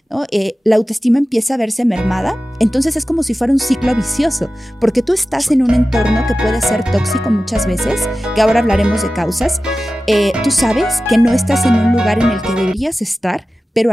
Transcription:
1.96 B1 D#4 F#4 B4
3.59 D#4 F#4 B4
3.83 G#1 D#4 G#4 B4
5.69 B1, cowbell
5.92 D#4 F#4 B4 G#5
6.03 D#4 F#4 C#5 G#5
6.13 G#5, cowbell
6.19 G#5
6.26 G#5
6.35 G#5
6.39 D#4 F#4 B4 G#5
6.48 G#5
6.62 F#2 D#4 F#4 B4 F#5, cowbell
6.86 F#2 D#4 F#4 B4
6.97 D#4 F#4 C#5
7.08 D#5, cowbell
7.55 G#1 C#5, cowbell
7.78 D#4 G#4 B4
7.90 D#4 G#4 B4
8.01 B4, cowbell
8.24 D#4 G#4 B4 D#5
8.34 D#5
8.41 D#5
8.47 D#2 D#4 G#4 B4 D#5, cowbell
8.55 D#5
8.63 D#5
8.69 D#2 D#4 G#4 B4 D#5
8.78 D#5
8.83 D#4 G#4 B4
8.87 D#5
8.93 D#5, cowbell
9.00 D#5
9.41 C#2, cowbell
9.64 E4 G#4 C#5
9.77 E4 G#4 C#5
9.88 cowbell
10.12 E4 G#4 C#5
10.34 G#1 E4 G#4 C#5 E5, cowbell
10.58 G#1 E4 G#4 C#5
10.70 E4 G#4 C#5
10.80 F#5, cowbell
11.06 G#5
11.27 F#2, cowbell
11.50 F#4 A#4 C#5 F#5
11.61 F#4 A#4 C#5 F#5
11.68 F#5
11.74 F#5, cowbell
11.84 F#5
11.94 F#4 F#5
11.99 A#4 C#5
12.05 F#5
12.20 C#2 F#4 A#4 C#5 D#5, cowbell
12.43 C#2 F#4 A#4 C#5
12.56 F#4 A#4 E5
12.68 cowbell

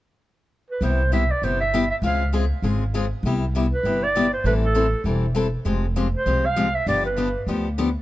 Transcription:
0.70 B4
0.81 C2 C3 G3 B3 E4 G4 C5
1.12 C3 G3 B3 E4 G4 E5
1.31 D5
1.42 G1 C3 G3 B3 E4 G4 C5
1.61 E5
1.74 C3 G3 B3 E4 G4
1.90 E5
2.02 C#2 C#3 G#3 C4 F4 G#4 F5
2.33 C#3 G#3 C4 F4 G#4
2.62 G#1 C#3 G#3 C4 F4 G#4
2.94 C#3 G#3 C4 F4 G#4
3.23 C2 C3 G3 B3 E4 G4
3.55 C3 G3 B3 E4 G4
3.73 B4
3.83 G1 C3 G3 B3 E4 G4
4.03 D5
4.15 C3 G3 B3 E4 G4
4.33 C5
4.44 A1 E3 G3 C4 E4 A4 B4
4.65 A4
4.75 E3 G3 C4 E4 A4
5.04 E1 E3 G3 C4 E4 A4
5.35 E3 G3 C4 E4 A4
5.65 F1 F3 G#3 C4 G4
5.96 F3 G#3 C4 G4
6.16 C5
6.26 C2 F3 G#3 C4 G4
6.45 F5
6.56 F3 G#3 C4 G4
6.75 E5
6.87 G1 D3 F3 B3 D4 G4 D5
7.06 B4
7.16 D3 F3 B3 D4 G4
7.47 D2 D3 F3 B3 D4 G4
7.78 D3 F3 B3 D4 G4

